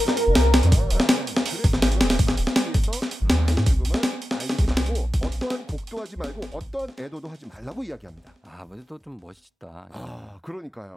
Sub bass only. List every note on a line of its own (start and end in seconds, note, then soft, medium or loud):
0.26 0.34 F1 loud
0.35 0.61 C2 medium
0.63 0.71 F2 loud
0.72 0.89 G#1 loud
0.91 0.99 D#1 medium
1.64 2.02 G#1 medium
2.01 2.17 D#1 loud
2.19 2.36 G#1 loud
2.38 2.46 D#1 medium
3.21 3.29 G#1 medium
3.30 3.56 D#2 medium
3.57 3.66 G#2 loud
3.66 3.83 C2 loud
3.85 3.93 A#1 medium
4.58 4.97 C2 medium
4.95 5.12 A#1 loud
5.14 5.30 C2 loud
5.32 5.40 A#1 medium
6.15 6.23 C2 medium
6.24 6.50 G1 medium
6.52 6.60 G1 loud
6.61 6.77 A#1 loud
6.79 6.88 G#1 medium
7.53 7.91 A#1 medium
7.90 8.06 G#1 medium
8.08 8.25 A#1 loud
8.27 8.35 G#1 medium
9.19 9.27 C#2 medium